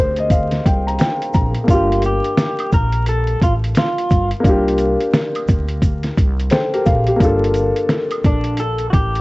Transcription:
0.00 0.58 D2 medium
0.00 1.63 A#3 medium
0.00 1.64 D4 medium
0.00 1.65 F4 medium
0.00 1.67 G4 medium
0.00 0.17 C5 medium
0.16 0.30 D#5 medium
0.16 closed hi-hat soft
0.30 0.63 F5 medium
0.30 kick medium
0.30 closed hi-hat medium
0.30 maracas medium
0.51 snare soft
0.51 closed hi-hat soft
0.65 0.96 C2 loud
0.65 0.85 G5 medium
0.65 kick medium
0.65 closed hi-hat medium
0.65 maracas soft
0.87 0.99 A#5 medium
0.87 closed hi-hat soft
0.98 1.32 G5 medium
0.98 snare loud
0.98 closed hi-hat medium
0.98 maracas medium
1.22 closed hi-hat soft
1.34 1.54 A#1 loud
1.34 1.66 A#5 medium
1.34 kick medium
1.34 closed hi-hat medium
1.34 maracas soft
1.55 closed hi-hat soft
1.64 4.38 A#3 medium
1.64 4.40 D4 medium
1.68 2.18 G1 loud
1.68 4.41 F4 medium
1.68 2.05 F4 medium
1.68 kick loud
1.68 closed hi-hat medium
1.68 maracas medium
1.73 4.43 G4 medium
1.92 closed hi-hat soft
2.02 2.74 G4 loud
2.02 closed hi-hat medium
2.02 maracas medium
2.24 closed hi-hat soft
2.37 snare medium
2.37 closed hi-hat medium
2.37 maracas medium
2.59 closed hi-hat soft
2.59 high woodblock medium
2.72 3.34 A#1 medium
2.72 3.08 A#4 loud
2.72 kick medium
2.72 closed hi-hat medium
2.72 maracas medium
2.92 closed hi-hat soft
3.06 3.43 A4 loud
3.06 closed hi-hat medium
3.06 maracas medium
3.27 closed hi-hat soft
3.42 3.72 A1 loud
3.42 3.52 F4 medium
3.42 kick medium
3.42 closed hi-hat medium
3.42 maracas soft
3.64 closed hi-hat soft
3.75 4.29 F4 medium
3.75 snare loud
3.75 closed hi-hat medium
3.75 maracas medium
3.98 closed hi-hat soft
4.10 4.30 G1 medium
4.10 kick medium
4.10 closed hi-hat medium
4.10 maracas medium
4.31 closed hi-hat soft
4.40 7.14 A#3 medium
4.40 7.16 D4 medium
4.45 4.94 C2 loud
4.45 7.17 F4 medium
4.45 kick loud
4.45 closed hi-hat medium
4.45 maracas medium
4.49 6.50 G4 medium
4.68 closed hi-hat soft
4.78 closed hi-hat medium
4.78 maracas soft
5.01 closed hi-hat soft
5.14 snare loud
5.14 closed hi-hat medium
5.14 maracas medium
5.35 closed hi-hat medium
5.35 high woodblock medium
5.48 6.10 D2 medium
5.48 kick medium
5.48 closed hi-hat medium
5.48 maracas soft
5.69 closed hi-hat soft
5.82 kick medium
5.82 closed hi-hat medium
5.82 maracas medium
6.03 snare soft
6.03 closed hi-hat soft
6.17 6.48 C2 loud
6.17 kick medium
6.17 closed hi-hat medium
6.17 maracas soft
6.40 closed hi-hat soft
6.50 6.72 A4 medium
6.50 6.72 C5 medium
6.50 6.83 G5 medium
6.50 snare loud
6.50 closed hi-hat medium
6.50 maracas medium
6.73 7.06 G4 medium
6.73 7.06 A#4 medium
6.73 closed hi-hat soft
6.86 7.06 A#1 medium
6.86 7.18 F5 medium
6.86 kick medium
6.86 closed hi-hat medium
6.86 maracas soft
7.07 7.41 G4 medium
7.07 closed hi-hat soft
7.16 9.20 A#3 medium
7.16 9.20 D4 medium
7.20 7.70 G1 medium
7.20 9.20 F4 medium
7.20 kick loud
7.20 closed hi-hat medium
7.20 maracas medium
7.25 9.20 A4 medium
7.44 closed hi-hat soft
7.54 closed hi-hat medium
7.54 maracas soft
7.76 closed hi-hat soft
7.89 snare medium
7.89 closed hi-hat medium
7.89 maracas medium
8.11 closed hi-hat soft
8.11 high woodblock medium
8.24 8.85 A#1 medium
8.24 8.60 D4 medium
8.24 kick loud
8.24 closed hi-hat medium
8.24 maracas soft
8.44 closed hi-hat soft
8.57 8.89 A4 loud
8.57 closed hi-hat medium
8.57 maracas medium
8.78 closed hi-hat soft
8.90 9.20 A1 loud
8.90 8.93 F#4 medium
8.90 9.20 G4 loud
8.90 kick medium
8.90 closed hi-hat medium
8.90 maracas soft
9.15 closed hi-hat soft

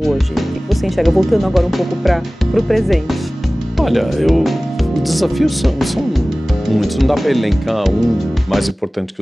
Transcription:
0.00 0.17 G#1 medium
0.00 0.21 C#3 medium
0.00 0.22 G#3 medium
0.00 0.22 A#3 medium
0.00 0.22 C4 medium
0.00 0.22 D#4 medium
0.00 hi-hat pedal medium
0.20 kick medium
0.20 ride medium
0.36 0.53 F2 medium
0.36 0.90 C#3 medium
0.36 0.90 G#3 medium
0.36 0.90 A#3 medium
0.36 0.90 C4 medium
0.36 0.90 D#4 medium
0.36 snare loud
0.36 ride medium
0.55 muted fretless electric bass stroke soft
0.55 ride medium
0.71 1.02 A#1 medium
0.71 kick medium
0.71 hi-hat pedal medium
0.89 ride medium
1.04 1.36 D#2 medium
1.04 1.58 C#3 medium
1.04 1.58 G#3 medium
1.04 1.58 A#3 medium
1.04 1.58 C4 medium
1.04 1.58 D#4 medium
1.04 kick medium
1.04 ride medium
1.23 ride medium
1.40 1.71 A#1 medium
1.40 hi-hat pedal medium
1.57 kick medium
1.57 snare soft
1.57 ride medium
1.73 2.26 C#3 medium
1.73 2.26 G#3 medium
1.73 2.26 A#3 medium
1.73 2.27 C4 medium
1.73 2.26 F4 medium
1.73 snare loud
1.73 ride medium
1.90 ride medium
2.07 kick medium
2.07 hi-hat pedal medium
2.25 snare soft
2.25 ride medium
2.41 2.57 A#1 medium
2.41 2.94 C#3 medium
2.41 2.94 G#3 medium
2.41 2.94 A#3 medium
2.41 2.94 C4 medium
2.41 2.94 F4 medium
2.41 kick loud
2.41 ride medium
2.59 2.90 G#1 medium
2.59 ride medium
2.76 hi-hat pedal medium
2.93 kick medium
2.93 ride medium
3.08 3.25 F2 medium
3.08 3.62 C#3 medium
3.08 3.62 G#3 medium
3.08 3.62 A#3 medium
3.08 3.62 C4 medium
3.08 3.62 D#4 medium
3.08 snare loud
3.08 ride medium
3.27 muted fretless electric bass stroke soft
3.27 ride medium
3.44 3.75 A#1 medium
3.44 kick medium
3.44 hi-hat pedal medium
3.61 ride medium
3.77 4.08 D#2 medium
3.77 4.30 C#3 medium
3.77 4.30 G#3 medium
3.77 4.30 A#3 medium
3.77 4.30 C4 medium
3.77 4.31 F4 medium
3.77 kick medium
3.77 ride medium
3.95 ride medium
4.11 4.42 D2 medium
4.11 hi-hat pedal medium
4.29 kick medium
4.29 ride medium
4.45 4.79 C#3 medium
4.45 4.79 G#3 medium
4.45 4.79 A#3 medium
4.45 4.79 C4 medium
4.45 4.79 D#4 loud
4.45 5.09 F5 medium
4.45 snare loud
4.45 ride medium
4.63 ride medium
4.79 5.26 D#2 medium
4.79 5.61 D#3 medium
4.79 5.61 F#3 medium
4.79 5.61 G#3 medium
4.79 5.61 C#4 medium
4.79 5.61 F4 loud
4.79 kick medium
4.79 hi-hat pedal medium
4.96 ride medium
5.13 ride medium
5.30 5.62 C#2 medium
5.30 ride medium
5.47 hi-hat pedal medium
5.64 kick medium
5.64 snare soft
5.64 ride medium
5.81 5.97 A#1 medium
5.81 6.35 D#3 medium
5.81 6.34 F#3 medium
5.81 6.34 G#3 medium
5.81 6.35 C#4 medium
5.81 6.35 F4 medium
5.81 snare loud
5.81 ride medium
5.98 muted fretless electric bass stroke soft
5.98 ride medium
6.15 6.47 D#2 medium
6.15 kick medium
6.15 hi-hat pedal medium
6.32 ride medium
6.48 6.80 G#2 medium
6.48 7.02 D#3 medium
6.48 7.02 F#3 medium
6.48 7.02 G#3 medium
6.48 7.02 C#4 medium
6.48 7.03 G#4 medium
6.48 kick medium
6.48 ride medium
6.65 ride medium
6.82 7.15 D#2 medium
6.82 hi-hat pedal medium
6.99 kick medium
6.99 ride medium
7.17 7.70 D#3 medium
7.17 7.71 F#3 medium
7.17 7.71 G#3 medium
7.17 7.71 C#4 medium
7.17 7.71 D#4 loud
7.17 snare loud
7.17 ride medium
7.34 snare soft
7.34 ride medium
7.51 kick medium
7.51 hi-hat pedal medium
7.68 ride medium
7.85 8.01 F2 medium
7.85 8.38 D#3 medium
7.85 8.38 G3 medium
7.85 8.38 A3 medium
7.85 8.39 C4 medium
7.85 8.39 F4 medium
7.85 kick loud
7.85 ride medium
8.03 8.34 D#2 medium
8.03 ride medium
8.19 hi-hat pedal medium
8.37 kick medium
8.37 snare soft
8.37 ride medium
8.53 8.69 C2 medium
8.53 8.71 D#3 medium
8.53 8.71 G3 medium
8.53 8.71 A3 medium
8.53 8.71 C4 medium
8.53 8.71 G4 medium
8.53 snare loud
8.53 ride medium

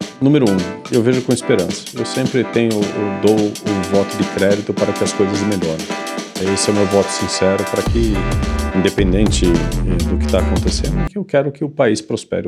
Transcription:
0.01 snare soft
0.47 0.55 B3 medium
0.47 0.55 D4 medium
0.47 0.55 E4 medium
0.47 0.55 B4 medium
0.47 cross-stick soft
0.47 closed hi-hat medium
0.57 0.73 A3 medium
0.57 0.73 B3 medium
0.57 0.73 D4 medium
0.57 0.73 E4 medium
0.57 0.73 A4 medium
0.57 snare soft
0.85 cross-stick soft
0.93 closed hi-hat medium
1.13 snare medium
1.31 closed hi-hat medium
1.41 1.57 G3 medium
1.41 1.57 B3 medium
1.41 1.57 D4 medium
1.41 1.57 E4 medium
1.41 1.57 G4 medium
1.59 closed hi-hat medium
1.69 snare medium
1.86 closed hi-hat medium
1.96 2.20 G3 medium
1.96 2.20 B3 medium
1.96 2.20 D4 medium
1.96 2.19 E4 medium
1.96 2.20 G4 medium
1.96 cross-stick soft
2.15 closed hi-hat medium
2.25 snare medium
2.43 2.52 G3 medium
2.43 2.52 B3 medium
2.43 2.52 D4 medium
2.43 2.52 E4 medium
2.43 2.52 G4 medium
2.53 cross-stick soft
2.70 cross-stick soft
2.70 closed hi-hat medium
2.77 cross-stick soft
2.81 3.37 G3 medium
2.81 3.37 B3 medium
2.81 3.37 D4 medium
2.81 3.37 E4 medium
2.81 3.37 G4 medium
2.81 snare medium
2.87 cross-stick soft
3.27 closed hi-hat medium
3.37 snare medium
3.55 closed hi-hat medium
3.65 4.19 G3 medium
3.65 4.19 B3 loud
3.65 4.19 D4 medium
3.65 4.19 E4 medium
3.65 4.19 G4 loud
3.65 snare medium
3.83 closed hi-hat medium
3.94 snare medium
4.11 closed hi-hat medium
4.21 4.38 G3 medium
4.21 4.38 B3 medium
4.21 4.38 D4 medium
4.21 4.38 E4 medium
4.21 4.38 G4 loud
4.21 snare medium
4.38 closed hi-hat medium
4.50 snare medium
4.77 5.31 G3 loud
4.77 5.31 B3 loud
4.77 5.31 D4 medium
4.77 5.31 E4 medium
4.77 5.31 G4 loud
4.77 snare medium
4.96 closed hi-hat medium
5.05 snare medium
5.34 5.50 G3 medium
5.34 5.50 B3 medium
5.34 5.50 D4 medium
5.34 5.50 E4 medium
5.34 5.50 G4 loud
5.34 snare medium
5.52 closed hi-hat medium
5.62 snare loud
5.79 snare medium
5.79 closed hi-hat medium
5.90 6.16 G3 loud
5.90 6.16 B3 loud
5.90 6.16 D4 medium
5.90 6.16 E4 medium
5.90 6.16 G4 loud
5.90 snare loud
6.07 closed hi-hat medium
6.17 snare loud
6.36 snare medium
6.36 closed hi-hat medium
6.45 6.72 G3 loud
6.45 6.72 B3 loud
6.45 6.72 D4 loud
6.45 6.72 E4 loud
6.45 6.72 G4 loud
6.45 snare loud
6.63 snare loud
6.63 closed hi-hat medium
6.74 7.00 G3 loud
6.74 7.00 B3 loud
6.74 7.00 D4 loud
6.74 7.00 E4 medium
6.74 7.00 G4 loud
6.74 snare medium
6.91 snare medium
6.91 closed hi-hat medium
7.01 7.28 G3 loud
7.01 7.28 B3 loud
7.01 7.28 D4 loud
7.01 7.28 E4 loud
7.01 7.28 G4 loud
7.01 snare loud
7.19 snare medium
7.19 closed hi-hat medium
7.30 7.56 G3 loud
7.30 7.56 B3 loud
7.30 7.56 D4 loud
7.30 7.56 E4 loud
7.30 7.56 G4 loud
7.58 7.84 G3 loud
7.58 7.84 B3 loud
7.58 7.84 D4 medium
7.58 7.84 E4 medium
7.58 7.84 G4 loud
7.58 closed hi-hat soft
7.67 closed hi-hat medium
7.76 closed hi-hat medium
7.80 closed hi-hat medium
7.86 8.40 E1 loud
7.86 kick loud
7.86 crash loud
8.03 closed hi-hat medium
8.14 8.68 G3 loud
8.14 8.68 B3 loud
8.14 8.68 D4 medium
8.14 8.68 E4 medium
8.14 8.68 G4 loud
8.14 shaker medium
8.32 kick loud
8.32 closed hi-hat medium
8.42 8.68 D2 loud
8.42 snare loud
8.59 closed hi-hat medium
8.70 8.86 G3 loud
8.70 8.86 B3 loud
8.70 8.86 D4 medium
8.70 8.86 E4 medium
8.70 8.86 G4 loud
8.87 closed hi-hat medium
8.98 9.25 E1 medium
8.98 kick medium
9.26 9.53 E1 loud
9.26 kick loud
9.26 shaker medium
9.44 9.53 B3 medium
9.44 9.53 D4 medium
9.44 9.53 E4 medium
9.44 9.53 B4 medium
9.44 closed hi-hat medium
9.54 9.69 E1 loud
9.54 9.70 A3 medium
9.54 9.70 B3 medium
9.54 9.70 D4 medium
9.54 9.70 E4 medium
9.54 9.70 A4 medium
9.54 snare loud
9.71 9.97 E1 loud
9.71 closed hi-hat medium
10.00 10.36 D2 medium
10.00 cross-stick soft
10.00 closed hi-hat medium
10.29 closed hi-hat medium
10.38 10.81 D2 loud
10.38 10.54 G3 medium
10.38 10.54 B3 medium
10.38 10.54 D4 medium
10.38 10.54 E4 medium
10.38 10.54 G4 medium
10.38 shaker medium
10.56 kick loud
10.56 closed hi-hat medium
10.67 snare loud
10.84 11.07 G1 loud
10.84 cross-stick soft
10.84 closed hi-hat medium
10.95 11.07 G3 medium
10.95 11.07 B3 medium
10.95 11.07 D4 medium
10.95 11.07 E4 medium
10.95 11.07 G4 medium

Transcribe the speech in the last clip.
número um, eu vejo com esperança. Eu sempre tenho, dou o voto de crédito para que as coisas melhorem. Esse é o meu voto sincero para que, independente eh, do que está acontecendo, é que eu quero que o país prospere.